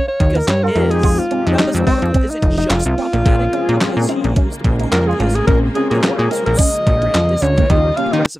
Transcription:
0.08 alto saxophone C#5, muted clean electric guitar stroke
0.20 analog synth bass D#2, kick, closed hi-hat
0.35 clean electric guitar D#4, alto saxophone A#4, closed hi-hat
0.48 analog synth bass G2, alto saxophone C#5, muted clean electric guitar stroke, snare, clap, closed hi-hat
0.63 clean electric guitar F4, alto saxophone A#4
0.75 analog synth bass F2, analog polysynth G3 C4 D#4 G4, clean electric guitar D#4, closed hi-hat
0.82 analog polysynth G#3
0.91 alto saxophone G#4, closed hi-hat
1.03 clean electric guitar F4, kick, closed hi-hat
1.19 alto saxophone F4, muted clean electric guitar stroke
1.31 analog polysynth G#3 C4 D#4 G4, clean electric guitar C4, closed hi-hat
1.47 analog synth bass F2, alto saxophone D#4, closed hi-hat
1.59 alto saxophone D#4, snare, clap, closed hi-hat
1.74 analog synth bass F2, alto saxophone C4, closed hi-hat
1.87 alto saxophone C4, clean electric guitar D#4, kick, open hi-hat
2.02 analog synth bass F2, closed hi-hat
2.14 clean electric guitar C4, kick, closed hi-hat
2.30 alto saxophone D#4, muted clean electric guitar stroke
2.42 analog synth bass F1, kick, closed hi-hat
2.58 alto saxophone D#4, clean electric guitar D#4, closed hi-hat
2.70 analog synth bass F1, alto saxophone F4, muted clean electric guitar stroke, snare, clap, closed hi-hat
2.86 analog synth bass C2, alto saxophone F4
2.98 clean electric guitar C4, open hi-hat
3.13 analog synth bass A#1, clean electric guitar A#3, closed hi-hat
3.25 analog synth bass A#1, string section C#3 G#3 A#3, clean electric guitar A#3, analog polysynth C4 C#4 F4 G#4, kick, closed hi-hat
3.41 muted clean electric guitar stroke
3.53 analog polysynth C4 C#4 F4 G#4, clean electric guitar C#4, closed hi-hat
3.69 analog synth bass A#2, closed hi-hat
3.81 snare, clap, closed hi-hat
3.97 analog synth bass A#2
4.09 clean electric guitar D#4, closed hi-hat
4.24 analog synth bass A#1, closed hi-hat
4.36 clean electric guitar C#4, kick, closed hi-hat
4.52 muted clean electric guitar stroke
4.64 analog synth bass A#1, kick, closed hi-hat
4.79 clean electric guitar D#4, closed hi-hat
4.92 analog synth bass F2, alto saxophone A#4, muted clean electric guitar stroke, snare, clap, closed hi-hat
5.07 clean electric guitar F4, alto saxophone G#4
5.20 analog synth bass A1, clean electric guitar C#4, alto saxophone F4, closed hi-hat
5.35 alto saxophone G#4, closed hi-hat
5.47 analog synth bass A#1, clean electric guitar A#3, analog polysynth C4 C#4 F4 G#4, alto saxophone A#4, kick, closed hi-hat
5.63 muted clean electric guitar stroke
5.75 analog polysynth C4 C#4 F4 G4, clean electric guitar C#4, alto saxophone G#4, closed hi-hat
5.82 analog polysynth G#4
5.91 analog synth bass A#2, alto saxophone G#4, closed hi-hat
6.03 analog synth bass A#2, alto saxophone F4, snare, clap, closed hi-hat
6.18 analog synth bass A#2, alto saxophone G#4
6.31 clean electric guitar D#4, alto saxophone A#4, closed hi-hat
6.46 analog synth bass A#1, alto saxophone A#4, closed hi-hat
6.58 clean electric guitar C#4, alto saxophone D#5, kick, closed hi-hat
6.75 muted clean electric guitar stroke
6.87 analog synth bass A#1, kick, closed hi-hat
7.02 clean electric guitar D#4, closed hi-hat
7.14 analog synth bass F2, snare, clap, closed hi-hat
7.42 analog synth bass D2, clean electric guitar C#4, alto saxophone C#5, closed hi-hat
7.58 clean electric guitar A#3, kick, closed hi-hat
7.70 analog synth bass D#2, string section C#3 G3 F4, analog polysynth A#3 C#4 F4 G4, clean electric guitar D#4, alto saxophone D#5, kick, closed hi-hat
7.86 muted clean electric guitar stroke
7.97 analog polysynth A#3 C#4 F4 G4, clean electric guitar C#4, alto saxophone F5, closed hi-hat
8.13 analog synth bass D#3, alto saxophone D#5, closed hi-hat

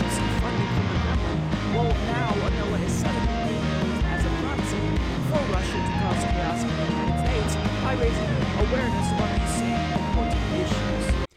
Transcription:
Already playing: distorted electric guitar A#2 F3 A#3, lead electric guitar A#5
0.00 picked electric bass A#1, distorted electric guitar A#2 F3 A#3, snare
0.19 picked electric bass G#1, distorted electric guitar A#2 F3 A#3, ride
0.38 picked electric bass A#1, distorted electric guitar A#2 F3 A#3, kick
0.57 picked electric bass A#1, distorted electric guitar A#2 F3 A#3, mid tom
0.76 picked electric bass F2, distorted electric guitar A#2 F3 A#3, mid tom
0.95 picked electric bass A#1, distorted electric guitar A#2 F3 A#3, floor tom
1.13 picked electric bass G#1, distorted electric guitar G#2 D#3 G#3, kick, open hi-hat
1.32 picked electric bass D#2, distorted electric guitar G#2 D#3
1.51 picked electric bass G#1, distorted electric guitar G#2 D#3 G#3, snare, open hi-hat
1.70 picked electric bass G#1, distorted electric guitar G#2 D#3, lead electric guitar F5
1.89 picked electric bass F1, distorted electric guitar F2 C3 F3, lead electric guitar D#5, kick, open hi-hat
2.08 picked electric bass D#2, distorted electric guitar F2 C3
2.15 lead electric guitar F5
2.27 picked electric bass F1, distorted electric guitar F2 C3 F3, snare, open hi-hat
2.32 lead electric guitar A#4
2.47 picked electric bass F1, distorted electric guitar A#2 F3 A#3, kick
2.66 picked electric bass F1, distorted electric guitar A#2 F3, open hi-hat
2.86 picked electric bass F1, distorted electric guitar A#2 F3
3.05 picked electric bass F1, distorted electric guitar A#2 F3 A#3, lead electric guitar A#5, snare, open hi-hat
3.24 picked electric bass D#2, distorted electric guitar D#3 A#3 D#4, lead electric guitar F5, kick
3.43 picked electric bass A#2, distorted electric guitar D#3 A#3, lead electric guitar D#5, open hi-hat
3.62 picked electric bass D#2, distorted electric guitar D#3 A#3 D#4, lead electric guitar C#5, snare
3.81 picked electric bass D#2, distorted electric guitar D#3 A#3, lead electric guitar A#4, snare, open hi-hat
4.01 picked electric bass D#2, distorted electric guitar D#3 A#3, lead electric guitar F4, kick
4.19 picked electric bass G#1, distorted electric guitar G#2 D#3 G#3, lead electric guitar E4, kick, open hi-hat
4.39 picked electric bass D#2, distorted electric guitar G#2 D#3
4.43 lead electric guitar D#4
4.58 picked electric bass G#1, distorted electric guitar G#2 D#3 G#3, lead electric guitar D#4, snare, open hi-hat
4.78 picked electric bass G#1, distorted electric guitar G#2 D#3
4.96 picked electric bass F1, distorted electric guitar F2 C3 F3, kick, open hi-hat
5.15 picked electric bass D#2, distorted electric guitar F2 C3
5.34 picked electric bass F1, distorted electric guitar F2 C3 F3, snare, open hi-hat
5.53 picked electric bass F1, distorted electric guitar A#2 F3 A#3, kick, crash
5.74 picked electric bass F1, distorted electric guitar A#2 F3, lead electric guitar A#5
5.93 picked electric bass F1, distorted electric guitar A#2 F3, lead electric guitar G#5
6.10 picked electric bass F1, distorted electric guitar A#2 F3 A#3, lead electric guitar F5, snare, open hi-hat
6.30 picked electric bass D#2, distorted electric guitar D#3 A#3 D#4, kick
6.50 picked electric bass A#2, distorted electric guitar D#3 A#3, open hi-hat
6.63 lead electric guitar D#5
6.68 picked electric bass D#2, distorted electric guitar D#3 A#3 D#4, snare
6.88 picked electric bass D#2, distorted electric guitar D#3 A#3, lead electric guitar A#5, snare
7.07 picked electric bass D#2, distorted electric guitar D#3 A#3, lead electric guitar F5, floor tom
7.26 picked electric bass G#1, distorted electric guitar G#2 D#3 G#3, lead electric guitar D#5, kick, crash
7.45 picked electric bass D#2, distorted electric guitar G#2 D#3, lead electric guitar D#5
7.64 picked electric bass G#1, distorted electric guitar G#2 D#3 G#3, lead electric guitar D#5, snare, open hi-hat
7.83 picked electric bass G#1, distorted electric guitar G#2 D#3
7.95 snare
8.03 picked electric bass F1, distorted electric guitar F2 C3 F3, kick, open hi-hat
8.21 picked electric bass D#2, distorted electric guitar F2 C3, snare
8.41 picked electric bass F1, distorted electric guitar F2 C3 F3, snare, open hi-hat
8.60 picked electric bass F1, distorted electric guitar A#2 F3 A#3, kick
8.79 picked electric bass F1, distorted electric guitar A#2 F3, lead electric guitar A#5, open hi-hat
8.98 picked electric bass F1, distorted electric guitar A#2 F3, lead electric guitar G#5
9.17 picked electric bass F1, distorted electric guitar A#2 F3 A#3, lead electric guitar F5, snare, open hi-hat
9.37 picked electric bass D#2, distorted electric guitar D#3 A#3 D#4, kick
9.56 picked electric bass A#2, distorted electric guitar D#3 A#3, open hi-hat
9.75 picked electric bass D#2, distorted electric guitar D#3 A#3 D#4, snare
9.94 picked electric bass D#2, distorted electric guitar D#3 A#3, lead electric guitar A#5, snare, open hi-hat
10.13 picked electric bass D#2, distorted electric guitar D#3 A#3, lead electric guitar F5, kick
10.33 picked electric bass G#1, distorted electric guitar G#2 D#3 G#3, lead electric guitar D#5, kick, open hi-hat
10.51 picked electric bass D#2, distorted electric guitar G#2 D#3, lead electric guitar D#5
10.70 picked electric bass G#1, distorted electric guitar G#2 D#3 G#3, lead electric guitar C5, snare, open hi-hat
10.89 picked electric bass G#1, distorted electric guitar G#2 D#3
11.01 snare
11.09 picked electric bass F1, distorted electric guitar F2 C3 F3, kick, open hi-hat

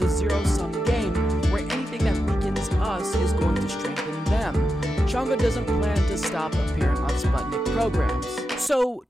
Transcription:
0.01 analog synth bass D2, synth stab E3 A3 D4 A4, steel pan A4, analog synth pad A4 D5 E5 D6, kick, shaker
0.16 shaker
0.29 steel-string acoustic guitar D4 E4 A4, cross-stick, closed hi-hat, shaker
0.45 analog synth bass D2, synth stab E3 A3 D4 A4, steel pan G4, kick, shaker
0.58 shaker
0.73 steel pan A4, shaker
0.86 analog synth bass A1, synth stab E3 A3 D4 A4, steel-string acoustic guitar D4 E4 A4, steel pan B4, kick, cross-stick, closed hi-hat, shaker
1.01 shaker
1.15 analog synth bass D2, synth stab E3 A3 D4 A4, steel pan A4, shaker
1.30 shaker
1.43 steel-string acoustic guitar D4 E4 A4, kick, closed hi-hat, shaker
1.58 synth stab E3 A3 D4 A4, shaker
1.71 cross-stick, clap, shaker
1.86 shaker
1.99 analog synth bass D2, synth stab E3 A3 D4 A4, steel-string acoustic guitar D4 E4 A4, kick, closed hi-hat, shaker
2.15 shaker
2.28 analog synth bass G1, synth stab G3 A#3 D4 A#4, steel pan G4, analog synth pad A#4 D5 G5, kick, shaker
2.43 shaker
2.56 steel-string acoustic guitar D4 G4 A#4, cross-stick, closed hi-hat, shaker
2.71 analog synth bass G1, synth stab G3 A#3 D4 A#4, steel pan F#4, kick, shaker
2.85 shaker
2.99 steel pan G4, shaker
3.12 analog synth bass D2, synth stab G3 A#3 D4 A#4, steel-string acoustic guitar D4 G4 A#4, steel pan A4, closed hi-hat, shaker
3.28 muted steel-string acoustic guitar stroke, shaker
3.41 analog synth bass G1, synth stab G3 A#3 D4 A#4, steel pan A#4, kick, shaker
3.56 cross-stick, shaker
3.69 steel-string acoustic guitar D4 G4 A#4, closed hi-hat, shaker
3.84 synth stab G3 A#3 D4 A#4, cross-stick, shaker
3.98 cross-stick, clap, shaker
4.13 shaker
4.26 analog synth bass G1, synth stab G3 A#3 D4 A#4, steel-string acoustic guitar D4 G4 A#4, kick, closed hi-hat, shaker
4.41 muted steel-string acoustic guitar stroke, shaker
4.54 analog synth bass D2, synth stab E3 A3 D4 A4, analog synth pad A4 E5, steel pan A4, kick, shaker
4.69 shaker
4.82 steel-string acoustic guitar D4 E4 A4, cross-stick, closed hi-hat, shaker
4.97 analog synth bass D2, synth stab E3 A3 D4 A4, steel pan G4, kick, shaker
5.11 shaker
5.26 steel pan A4, shaker
5.39 analog synth bass A1, synth stab E3 A3 D4 A4, steel-string acoustic guitar D4 E4 A4, steel pan B4, kick, cross-stick, closed hi-hat, shaker
5.54 shaker
5.67 analog synth bass D2, synth stab E3 A3 D4 A4, steel pan A4, shaker
5.83 shaker
5.95 steel-string acoustic guitar D4 E4 A4, kick, closed hi-hat, shaker
6.11 synth stab E3 A3 D4 A4, shaker
6.24 cross-stick, clap, shaker
6.39 shaker
6.52 analog synth bass D2, synth stab E3 A3 D4 A4, steel-string acoustic guitar D4 E4 A4, kick, closed hi-hat, shaker
6.68 shaker
6.80 analog synth bass B1, synth stab F#3 B3 D4 B4, steel pan F#4, analog synth pad B4 F#5, kick, shaker
6.96 shaker
7.09 steel-string acoustic guitar D4 F#4 B4, cross-stick, closed hi-hat, shaker
7.24 analog synth bass B1, synth stab F#3 B3 D4 B4, steel pan F#4, kick, shaker
7.38 shaker
7.52 steel pan A4, shaker
7.65 analog synth bass F#1, synth stab F#3 B3 D4 B4, steel-string acoustic guitar D4 F#4 B4, steel pan B4, closed hi-hat, shaker
7.80 muted steel-string acoustic guitar stroke, shaker
7.94 analog synth bass B1, synth stab F#3 B3 D4 B4, steel pan F#4, kick, shaker
8.09 cross-stick, shaker
8.22 steel-string acoustic guitar D4 F#4 B4, closed hi-hat, shaker
8.37 synth stab F#3 B3 D4 B4, cross-stick, shaker
8.51 cross-stick, clap, shaker

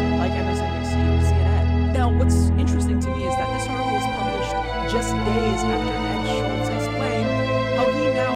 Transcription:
Already playing: double bass section E1, cello section E2, viola section B3 G#4, violin section G#4 E5
0.31 viola section B3 G#4
0.85 double bass section E1, cello section E2, viola section B3 G#4
1.39 viola section B3 G#4
1.93 double bass section E1, cello section E2, viola section B3 G#4
2.49 viola section B3 G#4
3.04 double bass section A1, cello section A2, viola section C4 C5, violin section C5 G5
3.60 violin section B4
4.14 viola section D4 B4
4.67 viola section E4, violin section F#5
5.19 viola section F4 A4, violin section A4
5.71 viola section D#4, violin section B4
6.22 viola section D4 A4, violin section C5
6.70 violin section D5 F5
7.23 viola section C4 C5, violin section C5 E5
7.79 viola section C4

